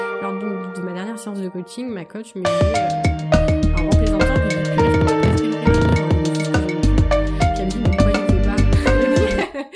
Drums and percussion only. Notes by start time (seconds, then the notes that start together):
2.46 closed hi-hat, crash
2.61 kick, closed hi-hat
2.75 closed hi-hat, claves, shaker
2.90 closed hi-hat
3.05 kick, closed hi-hat, claves, shaker
3.19 closed hi-hat
3.34 cross-stick, closed hi-hat
3.48 kick, closed hi-hat, claves
3.63 closed hi-hat
3.77 closed hi-hat, claves
3.92 kick, closed hi-hat, shaker
4.07 closed hi-hat
4.21 cross-stick, closed hi-hat, claves
4.36 kick, closed hi-hat
4.50 closed hi-hat, claves
4.65 closed hi-hat
4.79 kick, closed hi-hat
4.87 kick
4.94 kick, closed hi-hat, claves
5.01 kick
5.09 closed hi-hat, shaker
5.23 kick, closed hi-hat, claves
5.26 kick
5.28 kick
5.30 kick
5.33 kick
5.35 kick, closed hi-hat, shaker
5.52 closed hi-hat
5.67 kick, claves
5.70 kick, closed hi-hat
5.74 kick
5.78 kick, closed hi-hat
5.81 kick
5.85 kick
5.89 kick
5.92 kick, closed hi-hat, claves
6.10 kick, closed hi-hat
6.25 closed hi-hat
6.35 closed hi-hat
6.40 closed hi-hat, claves
6.44 closed hi-hat
6.54 kick, cross-stick, closed hi-hat
6.69 closed hi-hat, claves
6.83 closed hi-hat
6.98 kick, closed hi-hat
7.12 closed hi-hat, claves
7.27 closed hi-hat
7.42 kick, closed hi-hat, claves, shaker
7.56 closed hi-hat
7.71 closed hi-hat, shaker
7.85 kick, closed hi-hat
7.93 claves
8.00 closed hi-hat
8.14 cross-stick, closed hi-hat, claves
8.29 kick, closed hi-hat
8.43 closed hi-hat
8.58 closed hi-hat, claves, shaker
8.73 kick, closed hi-hat
8.87 cross-stick, closed hi-hat, claves
9.02 closed hi-hat
9.16 kick, closed hi-hat
9.31 closed hi-hat, claves